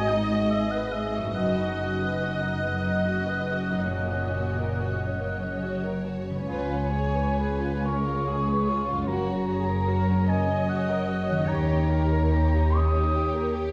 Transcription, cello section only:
Already playing: G#2
1.33 F#2
2.62 F#2
3.89 A#2
5.19 F#2
6.47 C#2
9.06 F#2
11.47 D#2

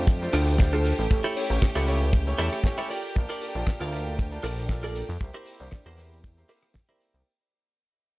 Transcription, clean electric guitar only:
0.33 D4 F4 A4 D5
0.73 D4 F4 A4 C5
1.24 E4 G4 A4 C#5
1.75 E4 G4 A4 C#5
2.38 E4 G4 A4 E5
2.78 E4 G4 A4 C#5
2.89 F4 A4 A#4 D5
3.29 F4 A4 A#4 D5
3.80 F4 A4 A#4 F5
4.43 F4 A4 A#4 D5
4.83 F4 A4 A#4 D5
5.34 E4 G4 A#4 C5
5.86 E4 G4 A#4 C5
6.49 E4 G4 A#4 C5
6.89 E4 G4 A#4 C5

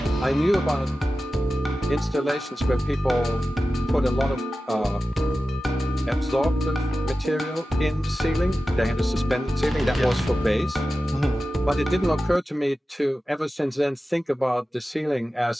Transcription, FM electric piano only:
0.05 C4 D4 F4 A4
0.54 C4 D4 F4 A4
1.01 C4 D4 F4 A4
1.33 C4 D4 F4 A4
1.82 C4 D4 F4 A4
2.13 C4 D4 F4 A4
2.60 A#3 C4 F4 A4
3.09 A#3 C4 F4 A4
3.56 A#3 C4 F4 A4
3.88 A#3 C4 F4 A4
4.37 A#3 C4 F4 A4
4.69 A#3 C4 F4 A4
5.16 C4 D4 D#4 A#4
5.64 C4 D4 D#4 A#4
6.12 C4 D4 D#4 A#4
6.44 C4 D4 D#4 A#4
6.92 C4 D4 D#4 A#4
7.24 C4 D4 D#4 A#4
7.71 A#3 C4 F4 A4
8.20 A#3 C4 F4 A4
8.67 A#3 C4 F4 A4
8.99 A#3 C4 F4 A4
9.48 A#3 C4 F4 A4
9.79 A#3 C4 F4 A4
10.27 C4 D4 F4 A4
10.75 C4 D4 F4 A4
11.22 C4 D4 F4 A4
11.54 C4 D4 F4 A4
12.03 C4 D4 F4 A4

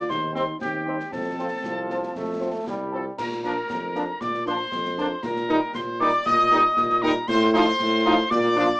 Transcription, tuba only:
0.09 D#2
0.61 D#2
1.12 F2
1.64 C2
2.16 F2
2.67 C2
3.18 A#2
3.70 F2
4.21 A#2
4.72 F2
5.23 A#2
5.74 A#2
6.26 A#2
6.77 A#2
7.29 A2
7.80 A2
8.31 A#2

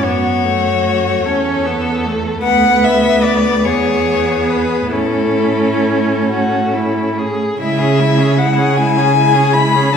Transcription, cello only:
0.04 F#2
1.25 E2
2.44 D2
3.64 E2
4.92 A2
7.59 C#3
8.77 C#3
9.93 D3

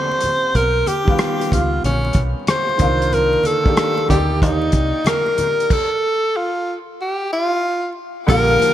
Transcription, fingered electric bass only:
0.55 B1
1.52 C#2
1.84 A#1
2.15 B1
2.80 C2
4.10 D2
4.42 D#2
4.73 C2
8.29 A#1

